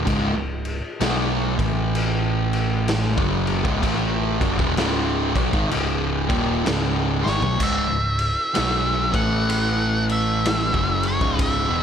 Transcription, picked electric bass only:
0.07 0.34 C#1 medium
0.35 0.80 C#1 medium
1.01 1.56 B1 loud
1.59 3.15 A1 loud
3.18 3.62 F#1 loud
3.65 3.83 C#1 medium
3.83 4.38 A1 loud
4.42 4.59 F#1 loud
4.59 4.76 E1 loud
4.78 5.33 C#1 medium
5.36 5.53 B1 loud
5.54 5.71 G#1 medium
5.73 6.27 C#1 loud
6.30 6.64 D#1 loud
6.68 7.22 C#1 loud
7.26 7.42 G#1 loud
7.43 7.60 B1 medium
7.60 7.88 C#1 loud
7.92 8.35 C#1 medium
8.58 9.11 B1 medium
9.14 10.70 A1 loud
10.74 11.18 F#1 loud
11.22 11.65 C#1 loud
11.69 11.83 E1 loud

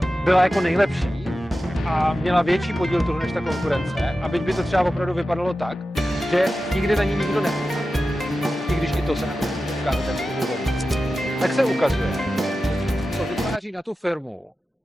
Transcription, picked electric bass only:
0.02 0.21 D#2 medium
0.52 0.81 F2 medium
0.89 1.08 F2 medium
1.25 1.45 A#2 medium
1.62 1.72 F2 medium
1.76 2.33 A#1 medium
2.49 2.69 D2 medium
2.87 3.06 A#1 medium
3.23 3.43 A#2 medium
3.63 3.81 A#1 medium
4.00 4.18 G#1 medium
4.48 4.77 A#1 medium
4.84 4.94 A#1 medium
5.98 6.16 D2 medium
6.71 6.90 D2 medium
6.96 7.24 D3 loud
7.32 7.80 D3 medium
7.94 8.13 D3 loud
8.30 8.40 D3 medium
8.41 8.52 D3 loud
8.69 9.07 D3 medium
9.16 9.26 D2 medium
9.41 9.51 C2 medium
9.55 9.92 D2 medium
9.92 10.11 C2 loud
10.66 10.85 C2 medium
10.91 11.19 C3 loud
11.26 11.74 C3 medium
11.90 12.09 G1 loud
12.26 12.36 G2 medium
12.38 12.48 G2 loud
12.64 13.02 G2 medium
13.13 13.23 G1 medium
13.39 13.48 F1 loud
13.49 13.56 C2 medium

